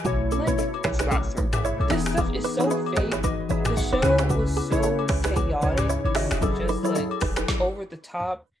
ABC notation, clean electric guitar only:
X:1
M:4/4
L:1/16
Q:"Swing 16ths" 1/4=113
K:Bmix
V:1 name="Clean electric guitar"
[A,F] z [CA] [DB] [CA] z [Ec] [DB] [CA] z [DB] z [Ec] z [Ge] z | [B,G] z [DB] [Ec] [DB] z [Fd] [Ec] [DB] z [Ec] z2 [DB] z [Ec] | [B,F] z [B,G] [DB] [B,G] z [Ec] [DB] [B,G] z [DB] z [Ec] z [Ge] z | [CA] z [DB] [Ec] [CA] z [DB] [DB] z8 |]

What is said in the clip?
Like it's that simple. This stuff is so fake. The show was so chaotic and just like over the top.